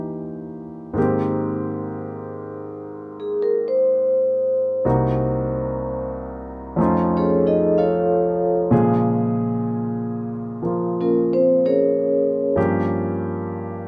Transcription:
Already playing: grand piano D#2 D#3 E3 C#4 D#4 E4 G4
0.94 grand piano G#2 D#3 A#3
0.98 grand piano C4 G4
3.20 vibraphone G#4
3.42 vibraphone A#4
3.68 vibraphone C5
4.85 grand piano C2 C3 A#3 D#4 F#4
6.76 grand piano F2 F3 A3 C#4 D#4
6.81 grand piano F4
7.17 vibraphone C#4 G#4 A4 C#5
7.47 vibraphone D#4 G#4 A4 D#5
7.78 vibraphone F4 A4 C#5 F5
8.71 grand piano A#2 C#3 F3 G#3 G#4
10.62 grand piano F3 A#3 F4
11.01 vibraphone A#3 C#4 F4 A#4
11.33 vibraphone C4 C5
11.66 vibraphone C#4 G#4 A#4 C#5
12.56 grand piano G2 F3 A#3 C#4 G4

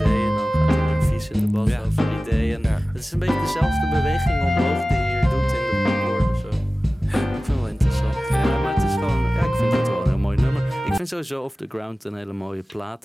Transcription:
0.06 fingered electric bass G#2, harmonica C5, kick, closed hi-hat
0.38 closed hi-hat
0.54 fingered electric bass D#2
0.68 clean electric guitar D#3 G#3 C4 G4, snare, closed hi-hat
0.88 closed hi-hat
1.02 fingered electric bass G1, kick, closed hi-hat
1.20 closed hi-hat
1.34 fingered electric bass G#2, closed hi-hat
1.67 kick, closed hi-hat
1.84 fingered electric bass G#1, closed hi-hat
1.98 clean electric guitar D#3 G#3 C4 G4, snare, closed hi-hat
2.18 closed hi-hat
2.32 fingered electric bass D2, kick, closed hi-hat
2.50 closed hi-hat
2.64 fingered electric bass G1, kick, closed hi-hat
2.97 closed hi-hat
3.14 fingered electric bass G1
3.28 clean electric guitar F3 B3 D4 G4, harmonica B5, snare, closed hi-hat
3.48 harmonica B5
3.61 fingered electric bass D2, harmonica G5, kick, closed hi-hat
3.79 harmonica G5, closed hi-hat
3.93 fingered electric bass F1, harmonica G5, closed hi-hat
4.14 harmonica G5
4.26 harmonica F5, kick, closed hi-hat
4.43 fingered electric bass F2, harmonica F5
4.57 clean electric guitar F3 B3 D4 G4, harmonica F5, snare, closed hi-hat
4.79 harmonica F5
4.90 fingered electric bass G1, harmonica F5, kick, snare, closed hi-hat
5.09 closed hi-hat
5.23 fingered electric bass C2, harmonica C5, kick, closed hi-hat
5.42 snare
5.55 closed hi-hat
5.72 fingered electric bass G2
5.85 clean electric guitar A#3 D#4 G4, snare, closed hi-hat
6.06 closed hi-hat
6.20 fingered electric bass A#1, kick, closed hi-hat
6.37 closed hi-hat
6.52 fingered electric bass G1, closed hi-hat
6.84 kick, closed hi-hat
7.02 fingered electric bass G1, closed hi-hat
7.14 clean electric guitar F3 B3 D4 G4, snare, closed hi-hat
7.34 snare, closed hi-hat
7.48 fingered electric bass G1, kick, snare, open hi-hat
7.66 closed hi-hat
7.79 fingered electric bass C2, string section D#4 A#4 C5, kick, crash
8.13 harmonica A#4, closed hi-hat
8.30 fingered electric bass C2, harmonica G4, closed hi-hat
8.44 clean electric guitar D#3 A#3 C4 G4, string section D#4 A#4 D#5, harmonica A#4, snare, closed hi-hat
8.65 harmonica G4
8.76 fingered electric bass G2, kick, closed hi-hat
8.97 harmonica A#4
9.08 fingered electric bass A#1, closed hi-hat
9.41 string section D#4 A#4 C5, harmonica C5, kick, closed hi-hat
9.59 fingered electric bass A#2
9.73 clean electric guitar D#3 A#3 C4 G4, snare, closed hi-hat
10.05 fingered electric bass C2, kick, closed hi-hat
10.37 fingered electric bass C3, string section D#4 A#4 C5, kick, closed hi-hat
10.56 closed hi-hat
10.71 harmonica A#4, closed hi-hat
10.88 fingered electric bass G2, harmonica G4

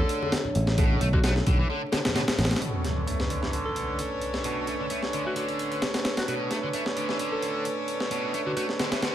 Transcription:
Already playing: distorted electric guitar D3, analog synth pad A3 D4 C#5
0.00 alto saxophone A4
0.09 closed hi-hat
0.22 high bongo, high conga
0.32 snare, closed hi-hat
0.45 low conga
0.55 picked electric bass A1, closed hi-hat, high bongo
0.67 snare
0.78 distorted electric guitar B2, kick, closed hi-hat, high bongo
0.90 high conga
1.01 picked electric bass B1, distorted electric guitar A3, closed hi-hat
1.13 distorted electric guitar D3, alto saxophone F#4, kick, high bongo
1.24 distorted electric guitar A3, alto saxophone F#4, snare, closed hi-hat
1.36 snare, high bongo
1.47 picked electric bass B1, distorted electric guitar D3, kick, closed hi-hat, high conga
1.59 distorted electric guitar E3
1.70 distorted electric guitar D3, high bongo
1.92 distorted electric guitar D3, snare, closed hi-hat, high bongo
2.05 snare, closed hi-hat, high conga, low conga
2.15 distorted electric guitar B2, snare, closed hi-hat
2.28 snare, closed hi-hat, high bongo
2.38 picked electric bass A1, snare, closed hi-hat
2.45 snare, closed hi-hat
2.51 snare, closed hi-hat, high bongo
2.56 snare, closed hi-hat
2.61 distorted electric guitar B2, analog synth pad A3 D4 B4 C#5, horn section C#4 D4 A4 B4 C#5, closed hi-hat, impact
2.84 distorted electric guitar A3, snare, closed hi-hat
2.97 distorted electric guitar D3
3.07 distorted electric guitar A3, closed hi-hat
3.20 snare
3.30 distorted electric guitar D3, closed hi-hat
3.42 distorted electric guitar E3, snare
3.53 distorted electric guitar D3, closed hi-hat
3.65 alto saxophone A4
3.76 closed hi-hat
3.99 closed hi-hat
4.21 closed hi-hat
4.34 snare
4.44 distorted electric guitar B2, closed hi-hat
4.67 distorted electric guitar A3, closed hi-hat
4.80 distorted electric guitar D3
4.90 distorted electric guitar A3, closed hi-hat
5.03 snare
5.13 distorted electric guitar D3, closed hi-hat
5.26 distorted electric guitar E3, alto saxophone F#4
5.36 distorted electric guitar D3, alto saxophone F#4, closed hi-hat
5.49 closed hi-hat
5.59 closed hi-hat
5.72 closed hi-hat
5.82 snare, closed hi-hat
5.94 snare, closed hi-hat
6.05 snare, closed hi-hat
6.17 alto saxophone F#4, snare, closed hi-hat
6.28 distorted electric guitar B2, horn section C#4 D4 A4 B4 C#5, alto saxophone F#4, closed hi-hat
6.51 distorted electric guitar A3, snare, closed hi-hat
6.63 distorted electric guitar D3
6.73 distorted electric guitar A3, closed hi-hat
6.86 snare
6.97 distorted electric guitar D3, closed hi-hat
7.09 distorted electric guitar E3, snare
7.19 distorted electric guitar D3, closed hi-hat
7.32 alto saxophone A4
7.42 closed hi-hat
7.65 closed hi-hat
7.88 closed hi-hat
8.00 snare
8.11 distorted electric guitar B2, closed hi-hat
8.34 distorted electric guitar A3, closed hi-hat
8.46 distorted electric guitar D3, alto saxophone F#4
8.57 distorted electric guitar A3, alto saxophone F#4, closed hi-hat
8.69 snare
8.79 distorted electric guitar D3, snare, closed hi-hat
8.92 distorted electric guitar E3, snare, closed hi-hat
9.02 distorted electric guitar D3, snare, closed hi-hat

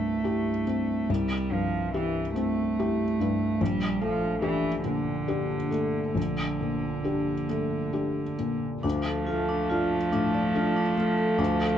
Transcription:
Already playing: felt piano C2 G2 C4 E4 G4, cello A3
0.24 felt piano E4 G4
0.67 felt piano C4
1.09 felt piano C2, cello G3
1.51 felt piano G2, cello F3
1.94 cello E3, felt piano E4 G4
2.36 cello A3, felt piano C4
2.79 felt piano E4 G4
3.20 felt piano G2
3.61 felt piano A#1, cello G3
4.01 cello F3, felt piano A3
4.42 cello E3, felt piano D4 G4
4.84 felt piano A#2, cello D3
5.28 felt piano D4 G4
5.71 felt piano A3
6.15 felt piano A#1, cello D3
6.61 felt piano A#2
7.04 felt piano D4 G4
7.49 felt piano A3
7.93 felt piano D4 G4
8.39 felt piano A#2
8.83 felt piano D2, cello F3, viola A3, vibraphone D4
9.05 vibraphone A4
9.27 felt piano A3, vibraphone F4
9.49 vibraphone D4
9.70 felt piano D4 F4, vibraphone F4
10.12 felt piano A2, vibraphone D4
10.34 vibraphone D5
10.55 felt piano D4 F4, vibraphone F4
10.76 vibraphone D4
10.97 felt piano A3, vibraphone F4
11.18 vibraphone A4
11.38 felt piano D2, vibraphone D4
11.59 vibraphone A4

